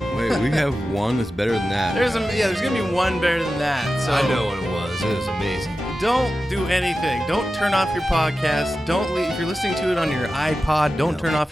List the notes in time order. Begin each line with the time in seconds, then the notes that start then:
Already playing: A#1 D3 F3 G#3 A#3 D4 F4 G#4 A#4 C5
0.32 D3 F3 G#3 A#3 D4 F4 G#4 A#4
0.70 D#2 D#3 G3 A#3 D4 G4
1.10 D#3 G3 A#3 D4 G4
1.49 A#1 D#3 G3 A#3 D4 G4 G5
1.76 G#5
1.89 D#3 G3 A#3 D4 G4 G5
2.16 E5
2.27 G2 D3 F3 B3 D4 G4 F5
2.55 D#5
2.66 D3 F3 B3 D4 G4 C#5
2.94 C5
3.04 D2 D3 F3 B3 D4 G4
3.09 B4
3.36 C5
3.44 D3 F3 B3 D4 G4 C#5
3.72 D5
3.82 C2 C3 G3 A#3 D#4 G4
3.86 D#5
4.12 D5
4.22 C3 G3 A#3 D#4 G4
4.26 C5
4.49 A#4
4.61 A#1 C3 G3 A#3 D#4 G4
4.65 C5
4.88 D5
5.00 G#1 C3 G3 A#3 D#4 G4 C5
5.27 G#4
5.39 G1 D3 F3 A#3 D4 G4 A#4
5.68 D4
5.78 D3 F3 A#3 D4 F4 G4
6.06 A#4
6.16 C2 C3 G3 A#3 E4 G4
6.56 C3 G3 A#3 E4 G4
6.82 G5
6.95 F2 F3 C4 D#4 G#4 G#5
7.20 C5
7.33 G#1 F3 C4 D#4 G#4 D#5
7.59 G5
7.71 A#1 F3 C4 D#4 G#4 G#5
7.98 G5
8.11 C2 F3 C4 D#4 G#4 F5
8.38 D#5
8.49 D2 D3 A3 C4 F#4 A4 E5
8.76 A4
8.91 D3 A3 C4 F#4 A4 C5
9.16 E5
9.29 A1 D3 A3 C4 F#4 A4 F#5
9.55 G5
9.69 D3 A3 C4 F#4 A4 E5
9.97 C#5
10.06 G1 D3 F3 A#3 D4 G4 D5
10.48 D3 F3 A#3 D4 G4
10.85 D2 D3 F3 A#3 D4 G4
11.26 D3 F3 A#3 D4 G4 F5